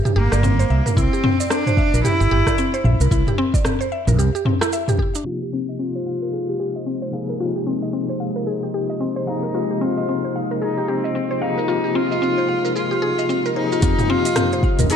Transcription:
0.05 synth pluck G4, mid tom, shaker
0.16 fretless electric bass G1, cello A#3, synth pluck G4
0.32 fretless electric bass G1, synth pluck D5, cross-stick, shaker
0.43 synth pluck C4, mid tom, shaker
0.59 synth pluck C5, shaker
0.70 fretless electric bass C2, synth pluck E5
0.86 synth pluck A#4, mid tom, shaker
0.97 fretless electric bass C2, cello C4, synth pluck E4, kick, shaker
1.13 synth pluck G4, shaker
1.24 synth pluck C4, mid tom
1.40 synth pluck D5, shaker
1.50 synth pluck C4, cello D4, cross-stick, shaker
1.67 synth pluck C5, mid tom, shaker
1.77 synth pluck E5, kick
1.93 fretless electric bass A#1, synth pluck A#4, shaker
2.03 cello E4, synth pluck G4, mid tom, shaker
2.20 fretless electric bass G1, synth pluck G4, shaker
2.31 fretless electric bass G1, synth pluck G4
2.47 synth pluck D5, kick, cross-stick, mid tom, shaker
2.58 synth pluck C4, shaker
2.74 synth pluck C5, shaker
2.84 fretless electric bass A#1, synth pluck E5, mid tom
3.00 fretless electric bass C2, synth pluck A#4, shaker
3.11 fretless electric bass C2, synth pluck E4, kick, shaker
3.27 synth pluck G4, mid tom, shaker
3.38 synth pluck C4
3.54 synth pluck D5, kick, shaker
3.65 synth pluck C4, cross-stick, mid tom, shaker
3.81 synth pluck C5, shaker
3.92 synth pluck E5
4.07 fretless electric bass A#1, synth pluck A#4, mid tom, shaker
4.18 fretless electric bass C2, synth pluck G4, shaker
4.35 synth pluck G4, shaker
4.45 synth pluck C4, mid tom
4.61 synth pluck E4, cross-stick, shaker
4.73 synth pluck E5, shaker
4.88 synth pluck G4, mid tom, shaker
4.99 synth pluck G4, kick
5.15 synth pluck D4, shaker
5.24 tine electric piano C3 F3 A#3 D#4 G4, ambient pad G#3 D#4 F4 C5 D#5, synth pluck F4
5.42 synth pluck G4
5.53 synth pluck C4
5.69 synth pluck D#5, shaker
5.79 synth pluck C4, cello F4, shaker
5.95 synth pluck C5
6.06 synth pluck F5
6.22 synth pluck A#4, shaker
6.33 synth pluck G#4, shaker
6.49 synth pluck G4, shaker
6.60 synth pluck G4
6.76 synth pluck D#5, shaker
6.86 synth pluck C4, shaker
7.02 synth pluck C5, shaker
7.12 tine electric piano C3 F3 A#3 D#4 G#4, synth pluck F5
7.29 synth pluck A#4, shaker
7.37 tine electric piano C3 F3 A#3 D#4 G4, synth pluck F4, shaker
7.56 synth pluck G4, shaker
7.66 synth pluck C4
7.82 synth pluck D#5, shaker
7.93 synth pluck C4, shaker
8.09 synth pluck C5, shaker
8.20 synth pluck F5
8.36 synth pluck A#4, shaker
8.47 synth pluck G#4, shaker
8.63 synth pluck G4, shaker
8.74 synth pluck G4
8.90 synth pluck D#5, shaker
9.00 synth pluck C4, shaker
9.16 synth pluck C5, shaker
9.26 tine electric piano C3 F3 A#3 D#4 G#4, cello D#4, synth pluck F5
9.43 synth pluck A#4, shaker
9.52 tine electric piano C3 F3 A#3 D#4 G4, synth pluck F4, shaker
9.71 synth pluck G4, shaker
9.81 synth pluck C4, cello F4
9.98 synth pluck D#5, shaker
10.08 synth pluck C4, shaker
10.24 synth pluck C5, shaker
10.36 synth pluck F5
10.51 synth pluck A#4, shaker
10.62 cello D#4, synth pluck G#4, shaker
10.78 synth pluck G4, shaker
10.88 cello C4, synth pluck G4
11.04 synth pluck D#5, shaker
11.15 synth pluck C4, shaker
11.31 synth pluck C5, shaker
11.40 tine electric piano C3 F3 A#3 D#4 G#4, cello D#4, synth pluck F5
11.58 synth pluck A#4, shaker
11.67 tine electric piano C3 F3 A#3 D#4, synth pluck F4, shaker
11.71 tine electric piano G4
11.84 synth pluck G4, shaker
11.95 synth pluck C4, cello F4
12.12 synth pluck D#5, shaker
12.22 synth pluck C4, shaker
12.38 synth pluck C5, shaker
12.48 synth pluck F5
12.65 synth pluck A#4, shaker
12.75 cello F4, synth pluck G#4, shaker
12.91 synth pluck G4, shaker
13.02 synth pluck G#4
13.18 synth pluck D#5, shaker
13.29 synth pluck C4, shaker
13.46 synth pluck A#4, shaker
13.55 tine electric piano C3 F3 A#3 D#4 G#4, cello D#4, synth pluck C5
13.72 synth pluck F4, shaker
13.80 fretless electric bass F2, tine electric piano C3 F3 A#3 D#4, synth pluck F4, ambient pad F4 C5 D#5, kick, closed hi-hat, shaker
13.84 tine electric piano G4
13.98 synth pluck G4, mid tom, shaker
14.09 synth pluck C4, cello F4
14.25 synth pluck D#5, closed hi-hat, shaker
14.36 synth pluck C4, cross-stick, closed hi-hat, mid tom, shaker
14.53 synth pluck C5, shaker
14.63 synth pluck F5, kick
14.79 fretless electric bass D#2, synth pluck A#4, closed hi-hat, mid tom, shaker
14.90 cello D#4, synth pluck G#4, closed hi-hat, shaker

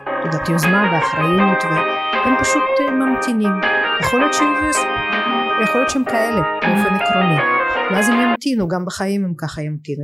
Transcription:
Already playing: fingered electric bass C#2
0.06 clean electric guitar F3 C4 C#4 G#4, tonewheel organ C4 C#4 D#4
0.25 muted clean electric guitar stroke, closed hi-hat
0.45 fingered electric bass A#2
0.62 clean electric guitar F3 C4 C#4 G#4, overdriven electric guitar G#4, snare, closed hi-hat, tambourine
0.81 tonewheel organ C4 C#4 A#4, overdriven electric guitar A#4, muted clean electric guitar stroke
1.00 fingered electric bass F#1, overdriven electric guitar C5, muted clean electric guitar stroke, kick, closed hi-hat
1.19 clean electric guitar C4 C#4 G#4, overdriven electric guitar D#5
1.37 fingered electric bass F1, string section G#3 D#4 G4, clean electric guitar G#3 C4 D#4 G4, tonewheel organ G#3 D#4 G4, overdriven electric guitar C5, kick, closed hi-hat
1.57 muted clean electric guitar stroke
1.75 string section G#3 D#4 G4, clean electric guitar G#3 C4 D#4 G4, overdriven electric guitar D#5, closed hi-hat
1.94 fingered electric bass F1, muted clean electric guitar stroke
2.13 tonewheel organ G#3 D#4 G4, overdriven electric guitar C5, snare, closed hi-hat, tambourine
2.31 clean electric guitar C4 D#4 G4
2.50 fingered electric bass F1, muted clean electric guitar stroke, kick, closed hi-hat
2.69 muted clean electric guitar stroke
2.87 fingered electric bass C2, tonewheel organ G#3 D#4 G4, muted clean electric guitar stroke, kick, closed hi-hat
3.07 clean electric guitar G#3 C4 D#4 G4
3.25 muted clean electric guitar stroke, closed hi-hat
3.44 fingered electric bass F1, tonewheel organ G#3 D#4 G4
3.62 clean electric guitar G#3 C4 D#4 G4, overdriven electric guitar G#4, snare, closed hi-hat, tambourine
3.82 overdriven electric guitar A#4, muted clean electric guitar stroke
4.00 fingered electric bass C2, overdriven electric guitar C5, muted clean electric guitar stroke, kick, closed hi-hat
4.18 tonewheel organ G#3 D#4 G4, clean electric guitar C4 D#4 G4, overdriven electric guitar D#5, muted fingered electric bass stroke
4.36 fingered electric bass C2, string section G#3 D#4 F4, overdriven electric guitar C5, kick, closed hi-hat
4.56 muted clean electric guitar stroke
4.74 clean electric guitar G#3 C4 D#4 G4, tonewheel organ G#3 D#4 G4, string section G#3 D#4 F4, overdriven electric guitar D#5, closed hi-hat
4.94 fingered electric bass F1, muted clean electric guitar stroke
5.12 overdriven electric guitar D#5, snare, closed hi-hat, tambourine
5.31 clean electric guitar C4 D#4 G4
5.50 fingered electric bass F2, tonewheel organ G#3 D#4 G4, muted clean electric guitar stroke, kick, closed hi-hat
5.69 muted clean electric guitar stroke
5.87 fingered electric bass G#1, muted clean electric guitar stroke, kick, closed hi-hat
6.06 tonewheel organ G#3 D#4 A#4, clean electric guitar G#3 C4 D#4 G4
6.24 fingered electric bass G#1, muted clean electric guitar stroke, closed hi-hat
6.62 fingered electric bass A#1, clean electric guitar G#3 C4 D#4 G4, overdriven electric guitar G#5, snare, closed hi-hat, tambourine
6.81 tonewheel organ G#3 D#4 G#4, muted clean electric guitar stroke
6.99 fingered electric bass C2, overdriven electric guitar F5, muted clean electric guitar stroke, kick, closed hi-hat
7.18 clean electric guitar C4 D#4 G4, overdriven electric guitar D#5
7.36 fingered electric bass C#2, clean electric guitar F3 B3 C#4 G#4, string section B3 C#4 F4, tonewheel organ B3 D#4 F4, overdriven electric guitar C#5, kick, closed hi-hat
7.56 overdriven electric guitar C5, muted clean electric guitar stroke
7.74 clean electric guitar F3 B3 C#4 G#4, string section B3 C#4 F4, overdriven electric guitar A#4, closed hi-hat
7.93 fingered electric bass C#2, overdriven electric guitar G#4, muted clean electric guitar stroke
8.11 tonewheel organ B3 D#4 G#4, overdriven electric guitar F4, snare, closed hi-hat, tambourine
8.30 clean electric guitar B3 C#4 G#4

